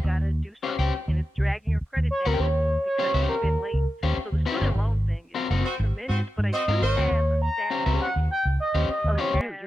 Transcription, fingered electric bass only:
X:1
M:4/4
L:1/16
Q:1/4=102
K:Ebmix
V:1 name="Fingered electric bass" clef=bass
E,,3 z2 D,, z E,, z D,, z E,, z E,, z =D,, | E,,3 z2 D,, z E,, z D,, z E,, z E,, z G,,, | A,,,3 z2 _G,,, z A,,, z A,, z A,, z A,, A,,, =D,, | E,,3 z2 D,, z E,, z D,, z E,, z E,, z =D,, |]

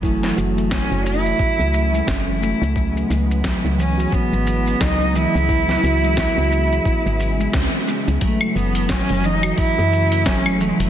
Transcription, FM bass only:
X:1
M:4/4
L:1/16
Q:"Swing 16ths" 1/4=88
K:F#m
V:1 name="FM bass" clef=bass
F,,,2 F,,,3 F,,,3 z C,,3 F,,,3 C,,- | C,,2 C,,3 C,,3 z G,,,3 C,,3 C,,- | C,,2 C,,3 C,,3 z G,,,3 C,, z2 C,, | z2 F,,,3 F,,,3 z F,,3 F,,,3 F,,, |]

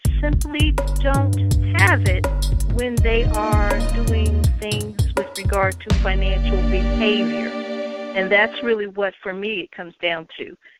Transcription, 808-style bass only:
X:1
M:4/4
L:1/8
Q:1/4=164
K:Gm
V:1 name="808-style bass" clef=bass
G,,,2 z G,,,3 G,,2- | G,,4 G,,,3 z | E,,,2 z E,,,3 E,,2 | z8 |
G,,,6 z2 | z8 |]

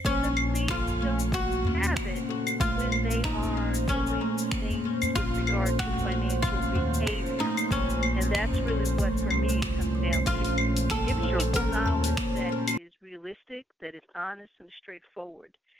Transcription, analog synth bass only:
X:1
M:4/4
L:1/8
Q:"Swing 16ths" 1/4=94
K:Bbm
V:1 name="Analog synth bass" clef=bass
B,,,4- B,,, E,, z2 | B,,,4- B,,, z3 | B,,,4- B,,, E,, z2 | B,,,4- B,,, C,,3 |
B,,,4- B,,, E,, z2 |]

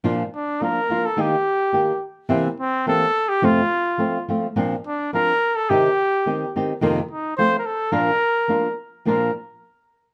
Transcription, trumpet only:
X:1
M:2/4
L:1/16
Q:1/4=107
K:Bb
V:1 name="Trumpet"
z2 D2 B3 A | G6 z2 | z2 C2 A3 G | F6 z2 |
z2 D2 B3 A | G6 z2 | z2 E2 c3/2 B/2 A2 | B6 z2 |
B2 z6 |]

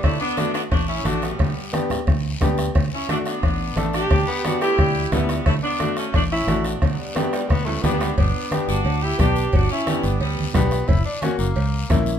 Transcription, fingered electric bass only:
X:1
M:4/4
L:1/8
Q:1/4=177
K:Glyd
V:1 name="Fingered electric bass" clef=bass
D,, z3 A,,,2 A,,,2 | D,, z3 D,,2 D,,2 | D,, z3 A,,,2 A,,,2 | D,, z3 D,,2 D,,2 |
D,, z3 A,,,2 A,,,2 | D,, z3 D,,2 D,,2 | G,,, z2 G,,, D,,2 B,,,2 | G,,, z2 G,,, D,,2 B,,,2 |
F,,, z2 F,,, C,,2 ^A,,,2 |]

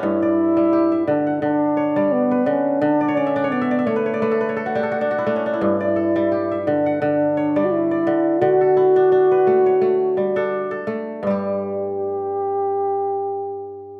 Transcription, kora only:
X:1
M:4/4
L:1/16
Q:"Swing 16ths" 1/4=86
K:Glyd
V:1 name="Kora"
C/2 z/2 d3 G e2 f3 c d2 B3 | z d/2 c/2 d/2 e/2 d/2 c/2 d/2 e/2 d/2 e/2 c/2 B/2 c/2 d/2 B/2 A/2 B/2 c/2 A/2 F/2 G/2 A/2 F/2 D/2 F/2 E/2 D/2 C/2 D/2 E/2- | E/2 z/2 d A2 G e2 f3 c d2 d3 | z A E2 D B2 c3 G, A2 A3 |
[G,,G,G]16 |]
V:2 name="Kora" clef=bass
G,,2 z G,2 z D,2 D,2 z G,2 z D,2 | D,2 z D2 z A,2 A,2 z D2 z A,2 | G,,2 z G,2 z D,2 D,2 z G,2 z D,2 | D,2 z D2 z A,2 A,2 z D2 z A,2 |
z16 |]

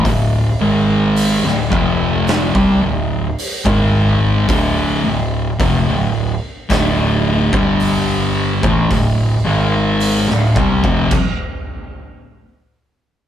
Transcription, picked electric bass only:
X:1
M:4/4
L:1/16
Q:1/4=54
K:Gmix
V:1 name="Picked electric bass" clef=bass
D,,,2 ^G,,,3 D,,, F,,,3 C,, D,,,2 z G,,,3 | D,,,2 D,,,2 F,,, D,,,2 z D,,,3 G,,,4 A,,, | D,,,2 ^G,,,3 D,,, C,, F,,, z8 |]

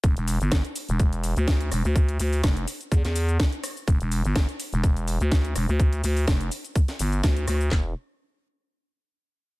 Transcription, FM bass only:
X:1
M:4/4
L:1/16
Q:"Swing 16ths" 1/4=125
K:Ephr
V:1 name="FM bass" clef=bass
E,,, E,,,2 G,,,2 z2 E,,,4 D,,3 E,,, D,,- | D,,2 D,,2 F,,,2 z2 E,, E,,3 z4 | E,,, E,,,2 G,,,2 z2 E,,,4 D,,3 E,,, D,,- | D,,2 D,,2 F,,,2 z4 G,,,2 D,,2 D,,2 |
E,,,2 z12 z2 |]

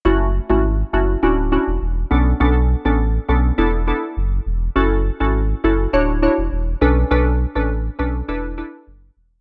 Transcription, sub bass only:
X:1
M:4/4
L:1/16
Q:1/4=102
K:Emix
V:1 name="Sub bass" clef=bass
F,,,3 G,,,3 F,,,2 D,,,3 E,,, E,,,2 B,,,2 | B,,,3 A,,,3 B,,,2 E,,,3 z F,,,2 E,,,2 | F,,,3 G,,,3 F,,,2 D,,,3 E,,, E,,,2 B,,,2 | B,,,3 A,,,3 B,,,2 E,,,3 z F,,,2 E,,,2 |]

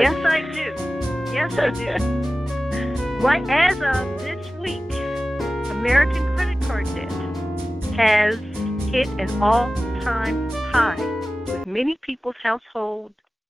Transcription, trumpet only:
X:1
M:4/4
L:1/8
Q:1/4=124
K:Fphr
V:1 name="Trumpet"
d e d2 c2 B2 | d =d _d2 _c2 =A2 | d e2 z d2 B2 | c2 A =A4 z |
[K:Fm] z4 z =A B c | B3 =d e =B ^G F |]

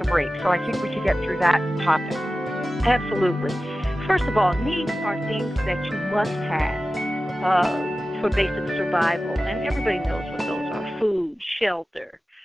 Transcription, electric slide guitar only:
X:1
M:4/4
L:1/16
Q:1/4=87
K:Dmix
V:1 name="Electric slide guitar"
d2 c4 B2 A2 G2 F4 | G8 B4 e3 z | c2 d4 e2 f4 a4 | c2 d4 e2 f4 a4 |]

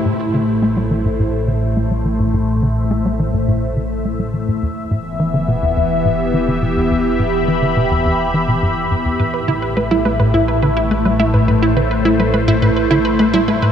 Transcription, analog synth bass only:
X:1
M:4/4
L:1/16
Q:1/4=105
K:Ador
V:1 name="Analog synth bass" clef=bass
A,, z D, z A, G, E, A,, A,, z D, z A, G, E, A,, | A,, z D, z A, G, E, A,, A,, z D, z A, G, E, A,, | E,, z A,, z E, D, B,, E,, E,, z A,, z E, D, B,, E,, | E,, z A,, z E, D, B,, E,, E,, z E, B,, G,, z G,, E,, |
A,, z D, z A, G, A, A,, A,, z D, z A, G, A, A,, | A,, z D, z A, G, A, A,, A,, z D, z A, G, A, A,, |]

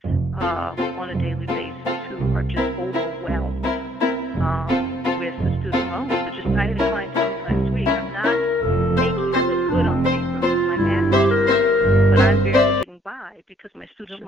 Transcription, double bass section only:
X:1
M:3/4
L:1/8
Q:1/4=167
K:F
V:1 name="Double bass section" clef=bass
F,,,2 z4 | F,,,2 z4 | C,,2 z4 | C,,2 z4 |
F,,,2 z4 | F,,,2 z4 | C,,2 z4 | C,,2 z4 |
F,,,2 z4 | F,,,2 z4 | G,,,2 z4 | G,,,2 z4 |]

